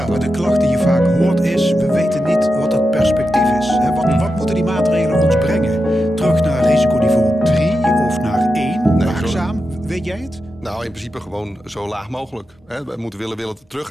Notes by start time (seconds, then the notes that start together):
Already playing: E2 E5
0.08 G#3 B3 G#4
0.45 G#3 B3 G#4 D#5
0.80 F2 C#5
0.98 B4
1.20 G#3 C#4 G#4
1.54 G#3 C#4 G#4 C#5
1.89 F#2 D#5
2.25 A3 C#4 F#4 D#5
2.61 A3 C#4 F#4 C#5
2.70 B4
2.76 C#5
2.97 B1 D#5
3.34 A3 B3 F#4 G#5
3.69 A3 B3 F#4 F#5
4.04 E2 E5
4.40 A3 C#4 A4
4.76 A3 C#4 A4 D#5
5.12 E2 C#5
5.29 B4
5.48 A3 C#4 A4
5.84 A3 C#4 A4 C#5
6.21 E2 D#5
6.59 A3 B3 F#4 D#5
7.00 A3 B3 F#4 C#5
7.41 E2 D#5
7.84 A3 B3 F#4 G#5
8.33 A3 B3 F#4 F#5
8.85 E1 B1 E3 G#3 B3 E4 E5